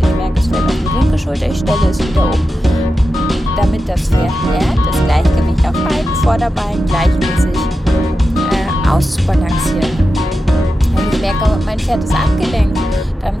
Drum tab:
HH |x-xxxxxxxxoxxxxx|x-xxx-xxx-oxx-xx|xxxxxxxxxxoxxxxx|xxxxxxxxxxoxx-xx|
SD |---oo-------o-o-|---oo-------o-o-|---oo-------o-o-|---oo-------o-o-|
BD |o-o---o----o-o--|o-o---o--o---o--|o-o---o----o-o--|o-o---o--o------|

HH |xxxxxxxxx-oxx-xx|
SD |---oo-------o-o-|
BD |o-o---o----o-o--|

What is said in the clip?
Ich merke, es fällt auf die linke Schulter. Ich stelle es wieder um damit das Pferd lernt, das Gleichgewicht auf beiden Vorderbeinen gleichmäßig äh, auszubalancieren. Wenn ich merke, mein Pferd ist abgelenkt, dann